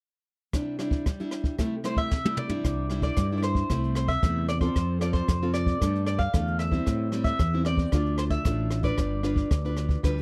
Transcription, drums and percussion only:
0.53 kick, cross-stick, closed hi-hat
0.79 cross-stick, closed hi-hat
0.91 kick
1.06 kick, cross-stick, closed hi-hat
1.20 closed hi-hat
1.31 cross-stick, closed hi-hat
1.44 kick
1.59 kick, cross-stick, closed hi-hat
1.84 cross-stick, closed hi-hat
1.97 kick
2.11 kick, snare
2.26 high tom
2.37 mid tom
2.49 floor tom
2.64 kick, cross-stick, closed hi-hat
2.90 cross-stick, closed hi-hat
3.02 kick, closed hi-hat
3.17 kick, cross-stick, closed hi-hat
3.43 cross-stick, closed hi-hat
3.55 kick
3.70 kick, cross-stick, closed hi-hat
3.84 closed hi-hat
3.95 cross-stick, closed hi-hat
4.08 kick
4.23 kick, cross-stick, closed hi-hat
4.49 cross-stick, closed hi-hat
4.61 kick, closed hi-hat
4.76 kick, cross-stick, closed hi-hat
5.01 cross-stick, closed hi-hat
5.14 kick
5.28 kick, cross-stick, closed hi-hat
5.42 closed hi-hat
5.54 cross-stick, closed hi-hat
5.66 kick
5.81 kick, cross-stick, closed hi-hat
5.95 closed hi-hat
6.07 cross-stick, closed hi-hat
6.19 kick, closed hi-hat
6.34 kick, cross-stick, closed hi-hat
6.47 closed hi-hat
6.59 cross-stick, closed hi-hat
6.72 kick
6.86 kick, cross-stick, closed hi-hat
7.12 cross-stick, closed hi-hat
7.24 kick, closed hi-hat
7.39 kick, cross-stick, closed hi-hat
7.65 cross-stick, closed hi-hat
7.77 kick
7.92 kick, cross-stick, closed hi-hat
8.06 closed hi-hat
8.18 cross-stick, closed hi-hat
8.30 kick
8.45 kick, cross-stick, closed hi-hat
8.71 cross-stick, closed hi-hat
8.83 kick, closed hi-hat
8.98 kick, cross-stick, closed hi-hat
9.23 cross-stick, closed hi-hat
9.36 kick
9.51 kick, cross-stick, closed hi-hat
9.65 closed hi-hat
9.77 cross-stick, closed hi-hat
9.89 kick
10.04 kick, cross-stick, closed hi-hat
10.18 closed hi-hat

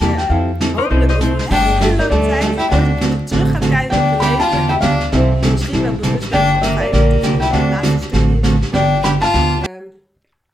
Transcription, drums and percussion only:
0.18 snare
0.30 brush sweep
0.61 snare, hi-hat pedal
1.09 snare
1.21 hi-hat pedal, mid tom
1.39 snare
1.51 brush sweep, kick, snare, crash
1.81 snare, hi-hat pedal
2.00 snare
2.11 brush sweep, snare
2.41 snare, hi-hat pedal
2.59 snare
2.71 brush sweep, snare
3.01 snare, hi-hat pedal
3.32 brush sweep, snare
3.62 snare, hi-hat pedal
3.92 brush sweep, snare
4.22 snare, hi-hat pedal
4.40 snare
4.52 brush sweep, snare
4.82 snare, hi-hat pedal
5.00 snare
5.12 brush sweep, snare
5.43 snare, hi-hat pedal
5.61 snare
5.73 brush sweep, snare
6.03 snare, hi-hat pedal
6.21 snare
6.33 brush sweep, snare
6.63 snare, hi-hat pedal
6.93 brush sweep, snare
7.23 snare, hi-hat pedal
7.42 snare
7.53 brush sweep, snare
7.83 snare, hi-hat pedal
8.01 snare
8.14 brush sweep, snare
8.44 snare, hi-hat pedal
8.62 snare
8.74 brush sweep, snare
9.04 snare, hi-hat pedal
9.22 snare
9.34 brush sweep, snare

